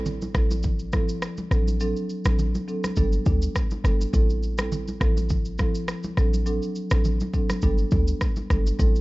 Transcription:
Already playing: A1 G3 C4 E4 A4
0.06 low conga, shaker
0.22 high conga, shaker
0.34 A1 F3 C4 E4 A4, kick, cross-stick, shaker
0.51 high conga, shaker
0.63 kick, low conga, shaker
0.79 shaker
0.92 G1 F3 C4 E4 A4, kick, cross-stick, high conga, shaker
1.09 shaker
1.22 cross-stick, shaker
1.37 high conga, shaker
1.51 A1 F#3 C4 D4 A4, cross-stick, shaker
1.67 high conga, shaker
1.80 F#3 C4 D4 A4, shaker
1.96 shaker
2.10 shaker
2.25 A1 F#3 C4 D4 A4, cross-stick, high conga, shaker
2.39 low conga, shaker
2.55 high conga, shaker
2.68 F#3 C4 D4 A4, shaker
2.84 cross-stick, high conga, shaker
2.96 G1 G3 B3 D4 A4, kick, low conga, shaker
3.13 shaker
3.26 D2 G3 B3 D4 A4, kick, high conga, shaker
3.42 shaker
3.56 kick, cross-stick, shaker
3.71 high conga, shaker
3.84 G1 G3 B3 D4 A4, cross-stick, shaker
4.01 high conga, shaker
4.13 A1 G3 C4 E4 A4, kick, shaker
4.30 shaker
4.43 shaker
4.58 G3 C4 E4 A4, cross-stick, high conga, shaker
4.72 low conga, shaker
4.88 high conga, shaker
5.00 A1 F3 C4 E4 A4, kick, cross-stick, shaker
5.17 high conga, shaker
5.29 kick, low conga, shaker
5.45 shaker
5.58 G1 F3 C4 E4 A4, kick, cross-stick, high conga, shaker
5.75 shaker
5.88 cross-stick, shaker
6.03 high conga, shaker
6.17 A1 F#3 C4 D4 A4, cross-stick, shaker
6.34 high conga, shaker
6.46 F#3 C4 D4 A4, shaker
6.62 shaker
6.75 shaker
6.91 A1 F#3 C4 D4 A4, cross-stick, high conga, shaker
7.05 low conga, shaker
7.20 high conga, shaker
7.33 F#3 C4 D4 A4, kick, shaker
7.50 cross-stick, high conga, shaker
7.62 G1 G3 B3 D4 A4, kick, low conga, shaker
7.78 shaker
7.91 D2 G3 B3 D4 A4, kick, high conga, shaker
8.07 shaker
8.21 kick, cross-stick, shaker
8.36 high conga, shaker
8.50 G1 G3 B3 D4 A4, kick, cross-stick, shaker
8.67 high conga, shaker
8.79 A1 G3 C4 E4 A4, kick, shaker
8.96 shaker

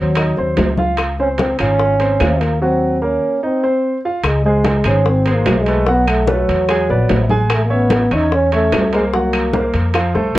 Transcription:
Already playing: D#2 F#3
0.15 D#4 D#5, high bongo, high conga, high timbale, claves
0.37 D#2 C4 C5, high bongo, high conga
0.57 C#2, high bongo, low bongo, high conga, high timbale, low timbale
0.78 F4 F5, high bongo, high conga
0.97 high bongo, high conga, high timbale, claves
1.19 C4 C#4 C5, high conga
1.38 C4, high bongo, high conga, high timbale, low timbale
1.59 G#1 C#4 F4 F5, high bongo, high timbale, claves
1.79 high bongo, high conga
2.00 C4 C5, high bongo, high conga, high timbale
2.20 D#2 F4 F5, high bongo, low bongo, high conga, high timbale, low timbale, claves
2.41 A#3, high bongo, high conga, high timbale
2.62 F#3 C4 F#4
3.02 A#3 C#4 A#4
3.43 C4 D#4 D#5
3.63 C4 C5
4.05 F4 F5
4.24 C#2 G#3, high bongo, high conga, high timbale, claves
4.45 G#3 G#4 C5, high conga
4.65 high bongo, high conga, high timbale, low timbale
4.84 G#1 G#3 C#4 G#4 C5, high bongo, high timbale, claves
5.06 C4, high bongo, high conga
5.26 G#3 G#4 C5, high bongo, high conga, high timbale
5.34 A#3
5.46 B1, high bongo, low bongo, high conga, high timbale, low timbale, claves
5.60 G#3
5.66 A3 A4 B4, high bongo, high conga, high timbale
5.87 F#3 B3 F#4 F#5, high bongo, high conga
6.08 A3, high conga, high timbale, claves
6.28 F#3 A3 A4 B4, high bongo, high conga, low timbale
6.48 E2, high bongo, high conga, high timbale
6.69 G#3 G#4 G#5, high bongo, high conga, high timbale, claves
6.89 A#1 B3 B4 D5, high bongo, high conga
7.09 A1, high bongo, low bongo, high conga, high timbale, low timbale
7.29 G#3 G#4 G#5, high bongo, high conga
7.50 A3, high bongo, high conga, high timbale, claves
7.65 A#3
7.70 B3 C#4 C#5 E5, high conga
7.90 high bongo, high conga, high timbale, low timbale
8.11 E2 C#4 D#4 C#5 E5, high bongo, high timbale, claves
8.31 C#4, high bongo, high conga
8.52 A3 C#4 C#5 E5, high bongo, high conga, high timbale
8.72 C2, high bongo, low bongo, high conga, high timbale, low timbale, claves
8.93 G#3 A#3 A#4 C5, high bongo, high conga, high timbale
9.13 F#3 A#3 F#4 F#5, high bongo, high conga
9.33 high conga, high timbale, claves
9.53 A#3 A#4 C5, high bongo, high conga, low timbale
9.74 F2, high bongo, high conga, high timbale
9.94 F3 F4 F5, high bongo, high conga, high timbale, claves
10.14 C2 A3 A4 C5, high bongo, high conga
10.35 A#1

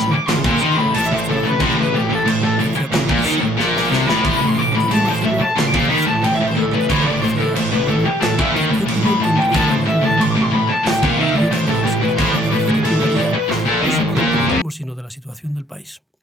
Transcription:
Already playing: A1 A2 B5
0.11 D6, muted picked electric bass stroke, muted distorted electric guitar stroke
0.27 A1 A2 C6, snare, crash
0.44 A#1 A#2, kick
0.62 D#2 D#3
0.77 A1 A2 B5
0.94 A1 A2 A5, crash
1.06 E5
1.12 A1 A2
1.16 C5
1.28 A1 A2 A4
1.44 A1 A2 B4
1.60 A1 A2 C5, kick, crash
1.77 A1 A2 B4
1.94 A1 A2 G4
2.10 A1 A2 A4
2.26 A1 A2 C5, crash
2.42 A1 A2 A4
2.59 A1 A2
2.75 muted picked electric bass stroke, muted distorted electric guitar stroke
2.91 A1 A2, snare, crash
3.09 A#1 A#2, kick
3.24 D#2 D#3
3.41 A1 A2
3.57 A#1 A#2, snare
3.77 snare
3.90 C2 C3, snare
4.08 A1 A2 B5, snare
4.24 A1 A2 C6, kick, crash
4.37 B5
4.41 A1 A2
4.47 C6
4.55 A1 A2 D6
4.59 A2
4.72 A1 A2 B5
4.88 A1 A2 A5, crash
5.05 A1 A2
5.10 C5
5.23 A1 A2 E5
5.40 A5, muted distorted electric guitar stroke, muted picked electric bass stroke
5.57 A1 A2 C6, snare, crash
5.67 D6
5.74 A#1 A#2 C6, kick
5.89 D#2 D#3 B5
6.06 A1 A2 A5
6.24 A1 A2 G5, crash
6.34 E5
6.40 A1 A2
6.47 C5
6.57 A1 A2 A4
6.73 A1 A2 B4
6.89 A1 A2 C5, kick, crash
7.06 A1 A2 D5
7.22 A1 A2 C5
7.39 A1 A2 A4
7.53 A1 A2 C5, crash
7.71 A1 A2 B4
7.88 A1 A2 A4
8.04 G4, muted picked electric bass stroke, muted distorted electric guitar stroke
8.20 A1 A2 A4, snare, crash
8.38 A#1 A#2 E4, kick
8.54 D#2 D#3
8.71 A1 A2
8.86 A1 A2, crash
9.03 A1 A2 B5
9.20 A1 A2 A5
9.36 A1 A2 G5
9.52 A1 A2 A5, kick, crash
9.69 A1 A2 C5
9.86 A1 A2 E5
10.02 A1 A2 A5
10.18 A1 A2 C6, crash
10.31 D6
10.35 A1 A2
10.43 C6
10.51 A1 A2 B5
10.68 A5, muted distorted electric guitar stroke
10.72 muted picked electric bass stroke
10.84 A2 G5, snare, crash
10.88 A1
11.02 A#1 A#2 F5, kick
11.18 D#2 D#3 E5
11.35 A1 A2 D5
11.51 A1 A2 C5, crash
11.67 A1 A2 A4
11.83 A1 A2 G4
12.00 A1 A2 B4
12.16 A1 A2 C5, kick, crash
12.34 A1 A2 D5
12.51 A1 A2 B4
12.67 A1 A2 G#4
12.83 A1 A2 A4, crash
13.02 A1 A2
13.15 A1 A2 D5
13.33 B4, muted distorted electric guitar stroke, muted picked electric bass stroke
13.48 A1 A2 C5, snare
13.65 A#1 A#2 A4
13.82 D#2 D#3, high tom
13.99 A1 A2
14.16 A#1 A#2, mid tom
14.33 mid tom
14.48 C2 C3, floor tom

